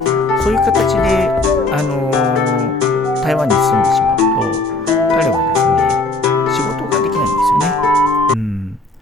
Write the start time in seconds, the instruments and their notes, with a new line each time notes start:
Already playing: kora A2 E3 F#5
0.06 kora C3, shaker
0.29 kora A4, flute A5
0.41 shaker
0.53 flute G5
0.63 shaker
0.75 kora C3 E4, flute E5, shaker
0.97 kora A4
1.09 shaker
1.20 shaker
1.43 kora G2, flute D5, shaker
1.67 kora C5, shaker
1.78 shaker
1.90 shaker
2.12 kora D3, shaker
2.24 shaker
2.36 kora A4, shaker
2.46 shaker
2.58 shaker
2.81 kora C3, shaker
3.04 flute F#5, shaker
3.16 shaker
3.28 flute E5
3.39 shaker
3.50 kora C3 E4, flute G5, shaker
3.73 kora A4
3.84 shaker
3.95 shaker
4.18 kora A2, flute A5, shaker
4.41 kora D5, shaker
4.53 shaker
4.64 shaker
4.87 kora E3, flute E5, shaker
5.09 kora B4, shaker
5.21 shaker
5.32 flute A5, shaker
5.55 kora C3, flute G5, shaker
5.78 kora A4, shaker
5.90 shaker
6.12 shaker
6.24 kora C3 E4, shaker
6.46 kora A4
6.58 shaker
6.70 shaker
6.92 kora G2, shaker
7.15 kora C5, flute C6, shaker
7.26 shaker
7.38 flute B5, shaker
7.60 kora D3, flute A5, shaker
7.77 flute C6
7.82 kora A4, flute B5, shaker
7.95 shaker
8.05 flute C6, shaker
8.29 kora C3, shaker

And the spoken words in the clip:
そういう形であの台湾に住んでしまうと彼はですね仕事ができないんですよね。うん。